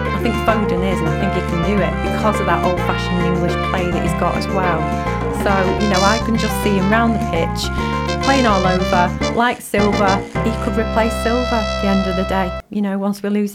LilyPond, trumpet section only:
\new Staff \with { instrumentName = "Trumpet section" } { \time 4/4 \key c \major \tempo 4 = 210 << { c''8 f''4. r4 bes'8 c''8~ | c''4 d''4 e''8 g''4 d''8~ | d''4 c''8 bes'2 r8 | d''4 f''8 e''4 d''4 c''8 |
d''8 c''4. r2 | r1 | r1 | r1 |
r1 | r1 | r1 | } \\ { <f' a'>8 <a' c''>4. r4. <f' a'>8~ | <f' a'>4 <f' a'>4 <g' c''>8 <c'' e''>4 <f' a'>8~ | <f' a'>4. <d' f'>2 r8 | <f' a'>4. <g' c''>4 g'4. |
<f' a'>8 <f' a'>4. r2 | r1 | r1 | r1 |
r1 | r1 | r1 | } >> }